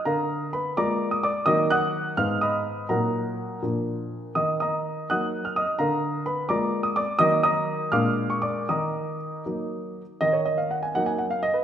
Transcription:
<<
  \new Staff \with { instrumentName = "Grand piano" } { \time 6/8 \key ees \minor \tempo 4. = 83 <bes' f'' bes''>4 <ces'' ces'''>8 <d'' bes'' d'''>8. ees'''16 <d'' d'''>8 | <ees'' ees'''>8 <ges'' ees''' ges'''>4 <f'' f'''>8 <ees'' ces''' ees'''>4 | <bes' ges'' bes''>4. r4. | <ees'' ees'''>8 <ees'' bes'' ees'''>4 <ges'' ees''' ges'''>8. f'''16 <ees'' ees'''>8 |
<bes' f'' bes''>4 <ces'' ces'''>8 <d'' bes'' d'''>8. ees'''16 <d'' d'''>8 | <ees'' ees'''>8 <ees'' bes'' ees'''>4 <f'' d''' f'''>8. des'''16 <d'' d'''>8 | <ees'' bes'' ees'''>4. r4. | ees''16 des''16 ees''16 f''16 ges''16 aes''16 ges''16 aes''16 ges''16 f''16 ees''16 ces''16 | }
  \new Staff \with { instrumentName = "Grand piano" } { \time 6/8 \key ees \minor d4. <aes bes f'>4. | <ees ges bes ees'>4. <aes, aes ces' ees'>4. | <bes, ges bes ees'>4. <bes, f bes d'>4. | ees4. <ges bes ees'>4. |
d4. <aes bes f'>4. | <ees ges bes ees'>4. <bes, aes bes d'>4. | ees4. <ges bes ees'>4. | ees4. <ges bes ees'>4. | }
>>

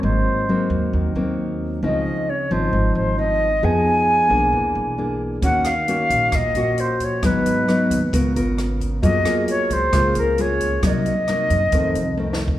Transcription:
<<
  \new Staff \with { instrumentName = "Flute" } { \time 4/4 \key aes \mixolydian \tempo 4 = 133 c''2 r2 | ees''4 des''8 c''4 c''8 ees''4 | aes''2.~ aes''8 r8 | ges''8 f''4. ees''4 c''8 des''8 |
ces''2 r2 | ees''4 des''8 c''4 bes'8 des''4 | ees''2.~ ees''8 r8 | }
  \new Staff \with { instrumentName = "Nylon-string guitar" } { \time 4/4 \key aes \mixolydian << { <ges bes c'>4 <ges bes c'>4. <ges bes c'>4. | <f c' ees'>4 r8 <f c' ees'>4. <f c' ees'>8 r8 | <ces' ees' aes'>4. <bes d' aes'>4. <ais d' gis'>4 | <bes des' ges'>8 r8 <bes des' ges'>4 r8 <bes des' ges'>4. |
<ges ces' ees'>4 <ges ces' ees'>8 r8 <ces' f' bes'>8 <ces' f' bes'>4. | <bes f' aes'>8 <bes f' aes'>4. <bes f' aes'>4 <bes f' aes'>4 | <ges bes ees'>8 r8 <ges bes ees'>8 r8 <ees a c'>8 r8 <ees a c'>4 | } \\ { aes,2 ees2 | des2 aes,2 | f2 e2 | ees2 bes,2 |
aes,2 des2 | ges2 des2 | c2 f,2 | } >> }
  \new Staff \with { instrumentName = "Upright bass" } { \clef bass \time 4/4 \key aes \mixolydian aes,,8 r4 ees,8 ees,8 ees,4. | des,8 r4 aes,,8 aes,,8 aes,,4. | f,8 r4 ces,8 e,8 b,,4. | ees,8 r4 bes,,8 bes,,8 bes,,4. |
aes,,8 r4 ees,8 des,8 aes,,4. | ges,8 r4 des,8 des,8 des,4. | c,8 r4 ges,8 f,8 c,4. | }
  \new DrumStaff \with { instrumentName = "Drums" } \drummode { \time 4/4 r4 r4 r4 r4 | r4 r4 r4 r4 | r4 r4 r4 r4 | <hh bd>8 <hh ss>8 hh8 <hh bd>8 <hh bd ss>8 hh8 hh8 <hh bd>8 |
<hh bd ss>8 hh8 <hh ss>8 <hh bd>8 <hh bd>8 hh8 <hh ss>8 <hh bd>8 | <hh bd>8 <hh ss>8 hh8 <hh bd>8 <hh bd ss>8 hh8 hh8 <hh bd>8 | <hh bd ss>8 hh8 <hh ss>8 <hh bd>8 <hh bd>8 hh8 \tuplet 3/2 { tommh8 sn8 bd8 } | }
>>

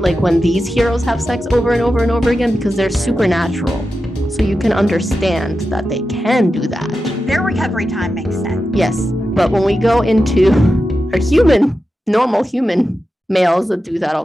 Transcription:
<<
  \new Staff \with { instrumentName = "Tine electric piano" } { \time 6/8 \key ees \dorian \tempo 4. = 83 <des' f' ges' aes'>8 <des' f' ges' aes'>8 <des' f' ges' bes'>4 <des' f' ges' bes' bes''>8 <des' f' ges' bes' ees''>8 | <c' des' ees' aes'>8 <c' des' ees' aes'>8 <c' des' ees' bes'>4 <c' des' ees' aes'>8 <c' des' ees' aes'>8~ | <c' des' ees' aes'>8 <c' des' ees' f'>8 <c' des' ees' aes'>4 <c' des' ees' f'>8 <c' des' ees' aes'>8 | <aes des' f' ges'>8 <aes des' f' ges'>8 <aes des' f' ges'>4 <aes des' f' aes'>8 <aes des' f' ges'>8 |
<des a ces' f' aes'>8 <des a ces' f' aes'>8 <des a ces' f' ces''>4 <des a ces' f' aes'>8 <des a ces' f' a'>8 | \key fis \minor <a b e' gis'>8 <a b e' a'>8 <a b e' fis'>4 <a b e' gis'>8 <a b e' fis'>8 | <a cis' e' fis'>8 <a cis' e' a'>8 <a cis' e' fis'>4 <a cis' e' fis' fis''>8 <a cis' e' fis' b'>8 | <b cis' e' fis'>8 <b cis' e' fis'>8 <b cis' e' fis'>4 <b cis' e' fis'>8 <b cis' e' fis'>8 | }
  \new Staff \with { instrumentName = "Fretless electric bass" } { \clef bass \time 6/8 \key ees \dorian ees8 ees,16 bes,,8. des,8. ees,16 ges,16 r16 | bes,,8 bes,,16 des,8. bes,,4~ bes,,16 aes,,16 | bes,8 bes,,16 f,8. aes,,8. bes,,16 des,16 r16 | ees,8 ees,16 ges,8. ees,4~ ees,16 des,16 |
r2. | \key fis \minor fis,8 fis,8 e,16 r16 fis,16 r16 fis,8 fis,16 r16 | b,,8 b,,8 a,,16 r16 b,,16 r16 b,,8 b,,16 r16 | cis,8 cis,8 fis,,16 r16 cis,16 r16 cis,8 cis,16 r16 | }
  \new DrumStaff \with { instrumentName = "Drums" } \drummode { \time 6/8 <hh bd>8 hh8 hh8 <hh bd sn>8 hh8 hh8 | <hh bd>8 hh8 hh8 <hh bd sn>8 hh8 hh8 | <hh bd>8 hh8 hh8 <hh bd sn>8 hh8 hh8 | <hh bd>8 hh8 hh8 <hh bd sn>8 hh8 hh8 |
r4. tommh8 toml16 sn16 sn8 | r4. r4. | r4. r4. | r4. r4. | }
>>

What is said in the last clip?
Like when these heroes have sex over and over and over again because they're supernatural. So you can understand that they can do that. Their recovery time makes sense. Yes, but when we go into a human, normal human males that do that all